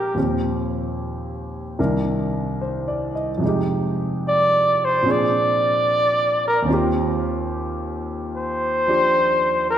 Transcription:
Already playing: grand piano A#2 F3 G#3 C4 D4 G4, muted trumpet G4
0.14 grand piano D#2 A#2 F3 C4
0.18 grand piano G4
1.79 grand piano C2 C3 D#3 D4 A#4
2.61 grand piano C5
2.88 grand piano D5
3.15 grand piano D#5
3.38 grand piano F2 C3
3.43 grand piano G#3 D#4
3.49 grand piano G4
4.28 muted trumpet D5
4.84 muted trumpet C5
5.03 grand piano A#2 F3 C4 D4
5.08 grand piano G#4, muted trumpet D5
6.48 muted trumpet A#4
6.62 grand piano D#2 D#3
6.68 grand piano C4 F4
6.73 grand piano G4
8.36 muted trumpet C5
8.87 grand piano F3 D4 G4
9.70 muted trumpet A#4

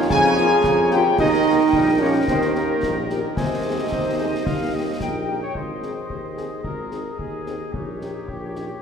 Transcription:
Already playing: euphonium F4, woodwind section C#5 G#5
0.09 tuba F2, trombone section C#3, euphonium G#4, trumpet section G#5, flute section G#5, woodwind section A#5, concert bass drum, snare
0.24 snare
0.37 trombone section F3, french horn section A#3 C#4 F4, snare
0.64 tuba F2, trombone section C#3, concert bass drum, snare
0.91 french horn section A#3 C#4 F4, euphonium G4, trumpet section G5, flute section G5, snare
1.18 tuba D#2, trombone section D#3, euphonium D#4, woodwind section A#4 G5, trumpet section D#5, flute section D#5, concert bass drum, snare, crash
1.46 french horn section A#3 D#4 G4
1.73 tuba A#1, trombone section G3, concert bass drum, snare
2.00 trombone section F3, french horn section A#3 D#4 G4, euphonium C#4, trumpet section C#5, flute section C#5
2.27 tuba D#2, trombone section D#3, euphonium C4, flute section C5, trumpet section C5, concert bass drum, snare
2.42 snare
2.54 french horn section A#3 D#4 G4, euphonium A#3, flute section A#4, trumpet section A#4, snare
2.83 tuba A#1, concert bass drum, snare
3.09 french horn section A#3 D#4 G4, snare
3.36 tuba D#2, trombone section C3, euphonium D#4, woodwind section C5 G#5, trumpet section D#5, flute section D#5, concert bass drum, snare
3.65 french horn section C4 D#4 G#4
3.91 tuba D#2, woodwind section C5, concert bass drum, snare
4.18 french horn section C4 D#4 G#4
4.45 tuba D#2, woodwind section F5, concert bass drum, snare
4.73 french horn section A#3 D#4 G4, woodwind section D#5
5.00 tuba A#1, trumpet section A#4, woodwind section G5, concert bass drum, snare
5.27 french horn section A#3 D#4 G4
5.41 trumpet section C#5
5.55 tuba G#1, woodwind section G#4 D#5, trumpet section C5, concert bass drum
5.82 french horn section C4 D#4 G#4, snare
6.08 tuba D#2, trumpet section C5, concert bass drum
6.36 french horn section C4 D#4 G#4, snare
6.64 tuba G#1, trumpet section A#4, concert bass drum
6.91 french horn section C4 D#4 G#4, snare
7.18 tuba D#2, trumpet section G#4, concert bass drum
7.46 french horn section C4 D#4 G#4, snare
7.73 tuba A#1, trumpet section D#4, woodwind section G4 C#5, concert bass drum
8.00 french horn section C#4 D#4 G4, snare
8.27 tuba A#1, trumpet section G4, concert bass drum
8.54 french horn section C#4 D#4 G4, snare

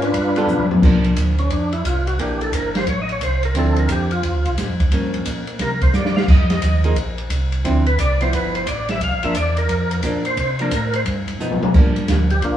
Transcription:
Already playing: tonewheel organ G#2 C#4
0.02 tonewheel organ D4 F4 B4, ride
0.14 tonewheel organ G2, kick, ride
0.36 hollow-body jazz guitar G3 B3 F4 A4, ride
0.47 tonewheel organ B2, hi-hat pedal, mid tom
0.58 tonewheel organ G2, floor tom
0.70 tonewheel organ F2, floor tom
0.82 tonewheel organ C2, hollow-body jazz guitar F3 A#3 D4, kick, crash
1.04 ride
1.16 tonewheel organ D2, kick, hi-hat pedal, ride
1.38 tonewheel organ C#4, ride
1.50 tonewheel organ F2 D4, kick, ride
1.72 tonewheel organ E4, ride
1.85 tonewheel organ C2 F4, kick, hi-hat pedal, ride
2.07 tonewheel organ F#4, ride
2.19 tonewheel organ A#1 G4, hollow-body jazz guitar E3 A#3 D4 G4, kick, ride
2.41 tonewheel organ A4, ride
2.53 tonewheel organ G1 A#4, kick, hi-hat pedal, ride
2.75 tonewheel organ C5, snare, ride
2.87 tonewheel organ A1 C#5, kick, ride
3.02 tonewheel organ D#5
3.09 tonewheel organ C#5, ride
3.21 tonewheel organ C2 C5, kick, hi-hat pedal, ride
3.43 tonewheel organ A#4, ride
3.55 tonewheel organ D2 A4, hollow-body jazz guitar D3 F3 C4 E4, kick, ride
3.76 tonewheel organ A#4, ride
3.89 tonewheel organ F2 G4, kick, hi-hat pedal, ride
4.11 tonewheel organ F4, ride
4.23 tonewheel organ E2, kick, ride
4.34 tonewheel organ D2
4.45 tonewheel organ C2, ride
4.58 tonewheel organ A2, kick, snare, hi-hat pedal, ride
4.69 tonewheel organ F2
4.80 tonewheel organ D2, kick, ride
4.92 tonewheel organ G2, hollow-body jazz guitar F3 A#3 C#4, kick, ride
5.14 tonewheel organ G2, ride
5.25 tonewheel organ A#2, kick, hi-hat pedal, ride
5.47 ride
5.59 tonewheel organ C3 A#4, kick, snare, ride
5.81 tonewheel organ C5, kick, ride
5.93 tonewheel organ G2 D5, snare, hi-hat pedal
6.05 snare
6.16 tonewheel organ F5, snare
6.28 tonewheel organ F2 D#5, kick, crash
6.50 snare, ride
6.62 tonewheel organ D#2, kick, hi-hat pedal, ride
6.84 hollow-body jazz guitar F3 A#3 D#4 G#4, ride
6.96 tonewheel organ A#1, kick, ride
7.18 ride
7.30 tonewheel organ C2, kick, hi-hat pedal, ride
7.52 ride
7.65 tonewheel organ D2, hollow-body jazz guitar D3 F3 C4 E4, kick, ride
7.86 tonewheel organ B4, ride
7.98 tonewheel organ C2 D5, kick, hi-hat pedal, ride
8.21 hollow-body jazz guitar F3 B3 E4, tonewheel organ C5, ride
8.33 tonewheel organ G1 B4, kick, ride
8.55 tonewheel organ C5, ride
8.67 tonewheel organ A1 D5, kick, hi-hat pedal, ride
8.89 tonewheel organ E5, snare, ride
9.01 tonewheel organ C2 F5, kick, ride
9.11 tonewheel organ A#1
9.23 tonewheel organ G1 E5, hollow-body jazz guitar F3 A#3 D4, ride
9.35 tonewheel organ E2 D5, kick, hi-hat pedal, ride
9.57 tonewheel organ A#4, ride
9.69 tonewheel organ F2, kick, ride
9.91 ride
10.03 tonewheel organ A#2, hollow-body jazz guitar F3 A#3 D4, kick, hi-hat pedal, ride
10.25 tonewheel organ C5, ride
10.37 tonewheel organ C3 C5, kick, ride
10.59 hollow-body jazz guitar F3 A#3 D4, tonewheel organ A#4, ride
10.71 tonewheel organ A2 A#4, kick, hi-hat pedal, ride
10.93 tonewheel organ C5, ride
11.06 tonewheel organ G2, kick, ride
11.27 tonewheel organ G2, ride
11.39 tonewheel organ B2, hollow-body jazz guitar F3 B3 D#4, hi-hat pedal
11.51 floor tom
11.63 floor tom
11.74 tonewheel organ G2, hollow-body jazz guitar F3 A#3 D4, kick, crash
11.96 ride
12.08 tonewheel organ D2, kick, snare, hi-hat pedal, ride
12.30 tonewheel organ G4, ride
12.42 tonewheel organ A#1 A#3 D4 F4, kick, ride

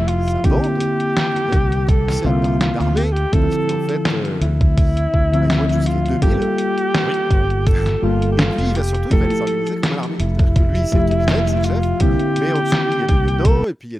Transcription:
Already playing: fretless electric bass F1, fm electric piano F3 A3 G4 E5
0.08 alto saxophone F4, closed hi-hat
0.28 closed hi-hat
0.43 fretless electric bass C2, fm electric piano D3 A#3 C4 E4, alto saxophone G4, kick, closed hi-hat
0.64 closed hi-hat
0.80 closed hi-hat
1.00 closed hi-hat
1.17 snare, closed hi-hat
1.36 closed hi-hat
1.52 fretless electric bass C2, kick, closed hi-hat
1.72 closed hi-hat
1.88 alto saxophone A4, kick, closed hi-hat
2.08 snare, closed hi-hat
2.24 fretless electric bass C2, fm electric piano D3 A#3 C4 E5, alto saxophone F4
2.44 closed hi-hat
2.61 alto saxophone F4, snare, closed hi-hat
2.80 fretless electric bass D2, closed hi-hat
2.97 alto saxophone G4, closed hi-hat
3.04 alto saxophone A4
3.12 alto saxophone G4
3.16 closed hi-hat
3.32 fretless electric bass D2, fm electric piano D3 F3 C4 E4, alto saxophone A4, kick, closed hi-hat
3.52 closed hi-hat
3.69 closed hi-hat
3.89 closed hi-hat
4.05 snare, closed hi-hat
4.25 closed hi-hat
4.41 fretless electric bass D2, alto saxophone E4, closed hi-hat
4.61 kick, closed hi-hat
4.77 kick, closed hi-hat
4.97 closed hi-hat
5.13 fretless electric bass D2, kick
5.32 fm electric piano D3 F3 C4 E5, closed hi-hat
5.50 snare, closed hi-hat
5.69 closed hi-hat
5.86 alto saxophone F4, closed hi-hat
6.06 closed hi-hat
6.21 fretless electric bass G1, fm electric piano G3 A#3 F4 A4, alto saxophone G4, kick, closed hi-hat
6.42 closed hi-hat
6.58 closed hi-hat
6.78 closed hi-hat
6.95 snare, closed hi-hat
7.14 closed hi-hat
7.31 fretless electric bass G1, kick, closed hi-hat
7.50 closed hi-hat
7.67 alto saxophone A4, kick, closed hi-hat
7.86 snare, closed hi-hat
8.02 fretless electric bass G1, fm electric piano G3 A#3 F4 A4, alto saxophone F4
8.22 closed hi-hat
8.32 alto saxophone G4
8.39 alto saxophone F4, snare, closed hi-hat
8.58 fretless electric bass F1, closed hi-hat
8.75 alto saxophone G4, closed hi-hat
8.95 closed hi-hat
9.10 fretless electric bass F1, fm electric piano F3 A3 E4 G4, alto saxophone A4, kick, closed hi-hat
9.31 closed hi-hat
9.47 closed hi-hat
9.67 closed hi-hat
9.83 snare, closed hi-hat
10.03 closed hi-hat
10.20 fretless electric bass F1, alto saxophone E4, closed hi-hat
10.39 kick, closed hi-hat
10.56 kick, closed hi-hat
10.75 closed hi-hat
10.91 fretless electric bass F1, fm electric piano F3 A3 G4 E5, kick
11.11 closed hi-hat
11.28 snare, closed hi-hat
11.47 closed hi-hat
11.64 alto saxophone F4, closed hi-hat
11.83 closed hi-hat
11.99 fretless electric bass C2, fm electric piano D3 A#3 C4 E4, alto saxophone G4, kick, closed hi-hat
12.19 closed hi-hat
12.36 closed hi-hat
12.55 closed hi-hat
12.72 snare, closed hi-hat
12.92 closed hi-hat
13.09 fretless electric bass C2, kick, closed hi-hat
13.28 closed hi-hat
13.45 alto saxophone A4, kick, closed hi-hat

